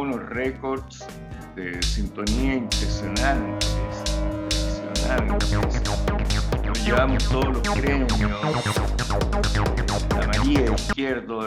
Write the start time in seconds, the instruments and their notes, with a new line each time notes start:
1.60 synth drone G#2
1.82 sub bass G#1, open hi-hat
1.94 sub bass G#1
2.27 sub bass G#1, open hi-hat
2.38 sub bass G#1
2.72 sub bass G#1, open hi-hat
2.83 sub bass G#1
3.16 sub bass G#1, open hi-hat
3.28 sub bass G#1
3.61 sub bass G#1, open hi-hat
3.73 sub bass G#1
4.06 sub bass G#1, open hi-hat
4.18 sub bass G#1
4.51 sub bass G#1, open hi-hat
4.62 sub bass G#1
4.96 sub bass G#1, open hi-hat
5.07 sub bass G#1
5.18 kick
5.30 acid bass G#3
5.40 sub bass G#1, acid bass G#2, open hi-hat
5.52 sub bass G#1, acid bass G#2
5.63 kick
5.74 acid bass B2
5.85 sub bass G#1, acid bass G#2, open hi-hat
5.97 sub bass G#1
6.08 acid bass G#3, kick
6.19 acid bass G#2
6.30 sub bass G#1, acid bass G#2, open hi-hat
6.41 sub bass G#1
6.52 acid bass B2, kick
6.64 acid bass G#2
6.75 sub bass G#1, open hi-hat
6.86 sub bass G#1, acid bass G#3
6.97 acid bass G#2, kick
7.09 acid bass G#2
7.20 sub bass G#1, open hi-hat
7.31 sub bass G#1, acid bass B2
7.42 acid bass G#2, kick
7.64 sub bass G#1, acid bass G#3, open hi-hat
7.76 sub bass G#1, acid bass G#2
7.87 acid bass G#2, kick, reverse cymbal
8.09 sub bass G#1, acid bass G#2, open hi-hat
8.21 sub bass G#1, acid bass G#2
8.43 acid bass D#3
8.54 acid bass B2
8.65 acid bass G#2
8.76 synth drone G#2, acid bass G#2, kick, closed hi-hat
8.88 closed hi-hat
8.99 sub bass G#1, acid bass B2, open hi-hat
9.10 sub bass G#1, acid bass G#2, closed hi-hat
9.21 kick, closed hi-hat
9.33 acid bass G#3, closed hi-hat
9.43 sub bass G#1, acid bass G#2, open hi-hat
9.55 sub bass G#1, acid bass G#2, closed hi-hat
9.66 kick, closed hi-hat
9.77 acid bass B2, closed hi-hat
9.88 sub bass G#1, acid bass G#2, open hi-hat
10.00 sub bass G#1, closed hi-hat
10.11 acid bass G#3, kick, closed hi-hat
10.22 acid bass G#2, closed hi-hat
10.33 sub bass G#1, acid bass G#2, open hi-hat
10.44 sub bass G#1, closed hi-hat
10.55 acid bass B2, kick, closed hi-hat
10.67 acid bass G#2, closed hi-hat
10.78 sub bass G#1, open hi-hat
10.89 sub bass G#1, acid bass G#3, closed hi-hat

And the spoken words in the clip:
unos récords de sintonía impresionantes, impresionantes. Nos llevamos todos los premios, eh, la María Izquierdo,